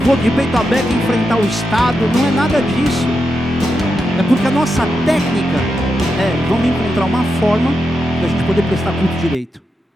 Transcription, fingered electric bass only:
X:1
M:4/4
L:1/16
Q:1/4=77
K:Ephr
V:1 name="Fingered electric bass" clef=bass
E,,,3 F,,,2 A,,,4- A,,, E,,,2 G,,,2 E,,,2- | E,,,4- E,,, G,,, F,,,2 G,,,2 E,,,2 F,,,2 C,,2 | E,,,16 |]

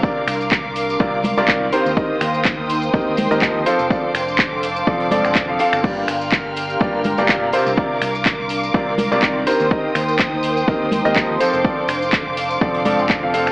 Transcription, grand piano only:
X:1
M:4/4
L:1/16
Q:"Swing 16ths" 1/4=124
K:Dphr
V:1 name="Grand piano"
[C,CFBd] z6 z [C,CFBd] z2 [C,CFBd] [E,CFBd] z [E,CGBc] z | [E,CGBe] z6 z [E,CGBe] z2 [E,CGBe] [F,CGBe] z [F,CFAc] z | [F,CFAd] z6 z [F,CFAd] z [F,CFAd]3 [F,CFAf] [CFAf] z | [G,,B,FGd] z6 z [G,,B,FGd] z2 [G,,B,FGd] [C,B,FG] z [C,CFBc] z |
[C,CFBd] z6 z [C,CFBd] z2 [C,CFBd] [E,CFBd] z [E,CGBc] z | [E,CGBe] z6 z [E,CGBe] z2 [E,CGBe] [F,CGBe] z [F,CFAc] z | [F,CFAd] z6 z [F,CFAd] z [F,CFAd]3 [F,CFAf] [CFAf] z |]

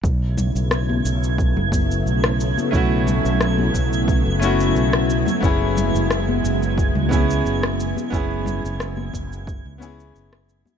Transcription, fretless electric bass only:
X:1
M:4/4
L:1/16
Q:"Swing 16ths" 1/4=89
K:F#dor
V:1 name="Fretless electric bass" clef=bass
B,,,3 B,,,3 B,,,3 F,,,3 B,,,3 z | B,,,3 B,,,3 B,,,3 F,,,3 B,,,3 z | F,,,3 F,,,3 F,,,3 C,,3 F,,,3 z | F,,,3 F,,,3 F,,,3 C,,3 F,,,3 z |]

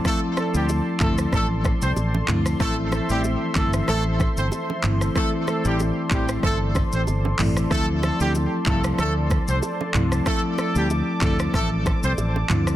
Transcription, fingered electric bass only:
X:1
M:4/4
L:1/16
Q:"Swing 16ths" 1/4=94
K:Dm
V:1 name="Fingered electric bass" clef=bass
z3 D,,2 z D,,2 A,,,3 C,, A,,,2 D,,2 | A,,,3 A,,,2 z G,,,2 A,,,3 G,,, z2 G,,,2 | z3 A,,,2 z A,,,2 G,,,3 A,,, G,,,2 A,,,2 | D,,3 D,,2 z C,,2 D,,3 C,, z2 C,,2 |
z3 D,,2 z D,,2 A,,,3 C,, A,,,2 D,,2 |]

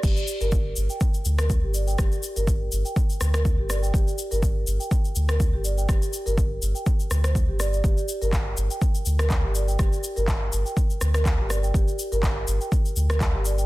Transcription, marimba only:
X:1
M:4/4
L:1/16
Q:"Swing 16ths" 1/4=123
K:Gm
V:1 name="Marimba"
G z2 B z3 g z3 B z G d g | G z2 B z3 g z3 B z G d g | G z2 B z3 g z3 B z G d g | G z2 B z3 g z3 c z G d d |
G z2 B z3 g z3 B z G d g | G z2 B z3 g z3 B z G d g | G z2 B z3 g z3 B z G d g |]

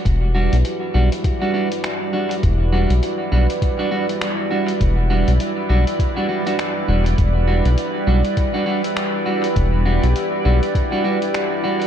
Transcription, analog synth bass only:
X:1
M:4/4
L:1/16
Q:"Swing 16ths" 1/4=101
K:Em
V:1 name="Analog synth bass" clef=bass
E,,,3 B,,, z2 B,,, z8 z | E,,,3 B,,, z2 B,,, z8 z | E,,,3 B,,, z2 B,,, z6 z E,,,2 | E,,,3 B,,, z2 B,,, z8 z |
E,,,3 B,,, z2 B,,, z8 z |]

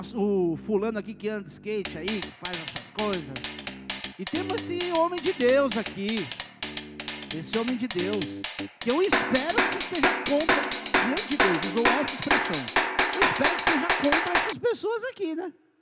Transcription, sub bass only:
X:1
M:4/4
L:1/16
Q:"Swing 16ths" 1/4=132
K:Cdor
V:1 name="Sub bass" clef=bass
C,,8 G,,,8 | D,,3 D,, z2 D,,,4 D,,4- D,, C,, | C,,3 C,, z2 G,,4 G,,,4- G,,, G,, | D,,3 D,, z2 D,,,4 D,,4- D,, C,, |
C,,3 C,, z2 G,,4 z G,, z D,,, F,,, z | D,,3 D,, z2 D,,,4 D,,4- D,, C,, | C,,3 C,, z2 G,,4 G,,,4- G,,, G,, | D,,3 D,, z2 D,,,4 D,,4- D,, C,, |]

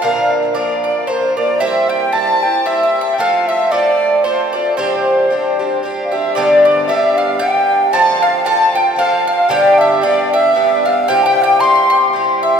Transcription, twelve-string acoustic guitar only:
X:1
M:3/4
L:1/8
Q:"Swing" 1/4=114
K:Cmix
V:1 name="Twelve-string acoustic guitar"
[B,,D,F,B,DB]2 [F,B,DB]2 [F,B,DB] [F,B,DB] | [C,G,CEc]2 [G,CEc] [CEc] [G,CEc]2 | [F,A,CFA]2 [A,CFA]2 [A,CFA] [CFA] | [C,E,G,CDG]2 [G,CDG] [G,CDG] [G,CDG] [G,CDG] |
[K:Gmix] [G,,D,G,B,DG]2 [G,B,DG]2 [G,B,DG]2 | [F,CFA]2 [F,CFA] [CFA] [F,CFA]2 | [G,,D,G,B,DG]2 [G,B,DG]2 [G,B,DG] [G,B,DG] | [C,G,CEG]2 [G,CEG]2 [G,CEG]2 |]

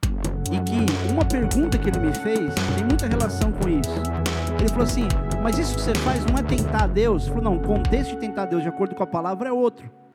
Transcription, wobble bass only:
X:1
M:4/4
L:1/8
Q:"Swing 16ths" 1/4=142
K:F#m
V:1 name="Wobble bass" clef=bass
F,,,2 F,,4 G,,,2- | G,,,2 z2 F,,4 | E,,,2 E,,4 F,,,2- | F,,,2 G,,,2 D,,4 |
F,,,6 z2 | z8 |]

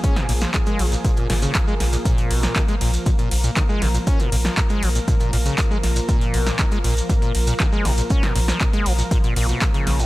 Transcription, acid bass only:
X:1
M:4/4
L:1/16
Q:1/4=119
K:Bbm
V:1 name="Acid bass" clef=bass
D B,, B,, F, A,, A, F, B,, B,, B,, B,, D, z A, z B,, | B,,2 _C, B,, E, A, B,, z B,, B,, z B,, E, A, C, B,, | D B,, B,, F, A,, A, F, B,, B,, B,, B,, D, z A, z B,, | B,,2 _C, B,, E, A, B,, z B,, B,, z B,, E, A, C, B,, |
D B,, B,, F, A,, A, F, B,, B,, B,, B,, _C, z D,2 A,, |]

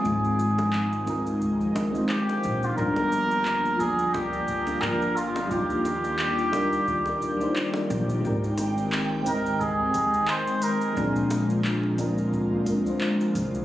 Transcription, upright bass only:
X:1
M:4/4
L:1/8
Q:"Swing 16ths" 1/4=88
K:Ablyd
V:1 name="Upright bass" clef=bass
A,,,4- A,,, z2 B,,, | G,,,4- G,,, z G,,,2 | E,,4 z3 B,,, | A,,,4- A,,, E,, z2 |
B,,,4- B,,, z2 C,, |]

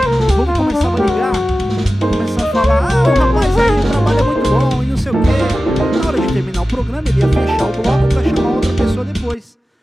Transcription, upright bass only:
X:1
M:4/4
L:1/8
Q:"Swing" 1/4=230
K:Eblyd
V:1 name="Upright bass" clef=bass
C,,2 D,,2 G,, z F,,2 | E,,2 _G,,2 _A,,2 =G,,2 | _G,,2 E,,2 _D,,2 C,,2 | B,,,2 F,,,2 _G,,,2 _A,,,2 |
B,,, z C,,2 _D,,2 E,,2 | G,,2 (3F,, E,, C,, E,,2 D,,2 | C,, z A,,,2 B,,,2 C,,2 | E,,2 B,,,2 C,,2 D,,2 |
E,, z F,,2 G,,2 D,,2 |]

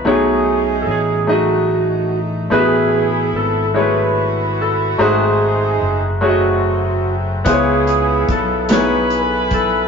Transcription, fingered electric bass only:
X:1
M:6/8
L:1/8
Q:3/8=49
K:C#m
V:1 name="Fingered electric bass" clef=bass
B,,,2 A,,,4 | A,,,2 G,,,4 | G,,,2 F,,,4 | C,,2 B,,,4 |]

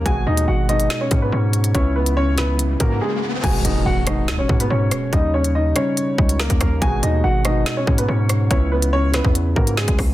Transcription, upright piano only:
X:1
M:4/4
L:1/16
Q:1/4=142
K:G#m
V:1 name="Upright piano"
[Gg]2 [Dd]2 [Ff]2 [Dd]3 [Cc]2 [B,B] [Cc]4 | [Cc]2 [B,B]2 [Cc]2 [B,B]2 z2 [A,A]2 [G,G]2 z2 | [Gg]2 [Dd]2 [Ff]2 [Dd]3 [Cc]2 [B,B] [Cc]4 | [Dd]2 [Cc]2 [Dd]2 [Cc]6 [A,A]4 |
[Gg]2 [Dd]2 [Ff]2 [Dd]3 [Cc]2 [B,B] [Cc]4 | [Cc]2 [B,B]2 [Cc]2 [B,B]2 z2 [A,A]2 [G,G]2 z2 |]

